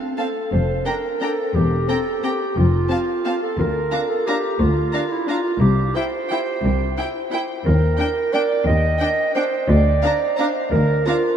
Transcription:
Already playing: clarinet C4
0.18 viola section C4, clarinet A4, violin section F5 A5
0.52 double bass section F1, cello section F2, clarinet C5
0.86 viola section D4, clarinet A#4, violin section G5 A#5
1.21 viola section D4, clarinet A4, violin section G5 A#5
1.55 double bass section E1, cello section E2, clarinet G4
1.89 viola section C4, clarinet A4, violin section G5 A#5
2.23 viola section C4, clarinet G4, violin section G5 A#5
2.57 double bass section F1, cello section F2, clarinet F4
2.90 viola section C4, violin section F5 A5
3.25 viola section C4, violin section F5 A5
3.43 clarinet A4
3.59 cello section D2, double bass section D2, clarinet A#4
3.92 viola section D4, violin section F5 A#5
4.09 clarinet A4
4.27 viola section D4, clarinet G4, violin section F5 A#5
4.60 double bass section D2, cello section D2, clarinet F4
4.93 viola section D4, violin section F5 A#5
5.12 clarinet E4
5.28 viola section D4, clarinet F4, violin section F5 A#5
5.61 double bass section C2, cello section C2, clarinet G4
5.96 viola section E4, clarinet C5, violin section G5
6.31 viola section E4, violin section G5
6.64 double bass section C2, cello section C2
6.98 viola section E4, violin section G5
7.32 viola section E4, violin section G5
7.66 cello section D#2, double bass section D#2, clarinet A#4
7.99 viola section D4, violin section G5
8.33 viola section D4, clarinet D5, violin section G5
8.67 double bass section D#2, cello section D#2, clarinet D#5
9.00 viola section D4, violin section G5
9.35 viola section D4, clarinet C5, violin section G5
9.68 double bass section D2, cello section D2, clarinet D5
10.03 viola section D4, violin section F5 A#5
10.37 viola section D4, clarinet C5, violin section F5 A#5
10.71 double bass section D2, cello section D2, clarinet A#4
11.06 viola section D4, clarinet F4, violin section F5 A#5

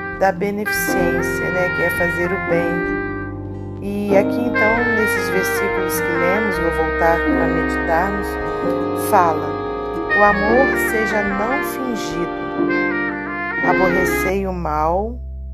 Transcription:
Already playing: grand piano D#2 D#3 C4 F4 G4, muted trumpet G4
0.66 muted trumpet G4
0.87 grand piano D#2 D#3 C4 F4 G4
1.19 muted trumpet A#4
2.25 muted trumpet F4
2.47 grand piano F3 D4 G4
2.53 muted trumpet G4
4.09 grand piano C2 C3 D5, saxophone section D#3 C4 A#4
4.14 grand piano D#4 A#4
4.55 muted trumpet C5
4.78 muted trumpet A4
4.99 muted trumpet A#4
5.17 muted trumpet G#4
5.33 muted trumpet G4
5.57 muted trumpet F4
5.78 muted trumpet D#4
5.98 muted trumpet D4
6.15 muted trumpet C4
6.36 muted trumpet D4
6.54 muted trumpet D#4
7.25 grand piano G#2 D#3, saxophone section F#3 A#3 G#4
7.29 saxophone section C4, grand piano C4 F#4
7.36 grand piano A#4
8.62 grand piano F#3 D4 G#4 C5
10.10 muted trumpet D#5
10.33 muted trumpet C#5
10.44 grand piano G2 D3 A#3 F4, saxophone section F3 D4 G4
10.48 grand piano G4
10.54 muted trumpet D5
10.74 muted trumpet A#4
10.88 muted trumpet G4
11.12 muted trumpet D4
11.31 muted trumpet C4
11.50 muted trumpet F4
12.55 grand piano D3 G3 D4 F4
12.69 muted trumpet C5
12.91 muted trumpet A#4
13.10 muted trumpet D4
13.27 muted trumpet F4
13.52 muted trumpet A#4
13.57 grand piano D2 D3
13.63 saxophone section F3 C4 G#4, grand piano C4 F4
13.69 grand piano G#4, muted trumpet C5
13.90 muted trumpet A#4
14.08 muted trumpet G#4

